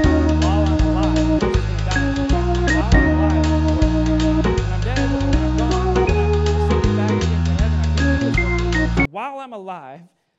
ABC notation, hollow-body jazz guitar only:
X:1
M:4/4
L:1/8
Q:"Swing" 1/4=159
K:Ebm
V:1 name="Hollow-body jazz guitar"
[E,G,DF] z6 [A,CGB] | z6 z [E,G,DF] | z6 z [A,CGB] | z6 z [A,CGB] |
z3 [A,CGB]2 [A,CGB] z2 | z6 z [E,G,DF] |]